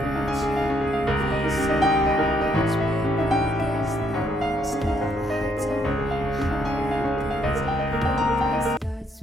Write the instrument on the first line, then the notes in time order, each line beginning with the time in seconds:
grand piano
Already playing: C#2 G#4 C#5 F5
0.03 C#4 G#4
0.15 D#4 F5
0.28 C#4 G#5
0.42 G#4
0.56 F5
0.69 C#4 C#5
0.81 G#4
0.93 F5
1.07 C#2 A#4
1.20 G4
1.32 D#5
1.44 D#4 A#4
1.57 C#3 G4
1.69 D#3 D#5
1.82 D#4 G5
1.94 G4
2.06 D#5
2.18 D#4 A#4
2.30 G4
2.41 D#5
2.53 A1 A2 C#5
2.68 G4
2.80 E5
2.92 C#5
3.04 C#4 G4
3.18 D#4 E5
3.31 C#4 G5
3.45 G4
3.59 E5
3.74 C#4 C#5
3.86 G4
4.00 E5
4.13 G#1 G#2 C#5
4.28 G#4
4.41 F5
4.58 C#5
4.72 C#4 G#4
4.87 D#4 F5
5.01 G#2 C5
5.16 G#4
5.30 D#5
5.43 C5
5.57 C4 G#4
5.70 C#4 D#5
5.84 C#2 C#5
5.98 G#4
6.11 F5
6.26 C#5
6.39 C#4 G#4
6.51 D#4 F5
6.65 C#4 G#5
6.78 G#4
6.91 F5
7.04 C#4 C#5
7.17 G#4
7.30 F5
7.43 C#2 D#5
7.55 A#4
7.67 G5
7.79 D#5
7.92 A#3 A#4
8.04 C4 G5
8.17 A#3 A#5
8.29 A#4
8.41 G5
8.53 A#3 D#5
8.65 A#4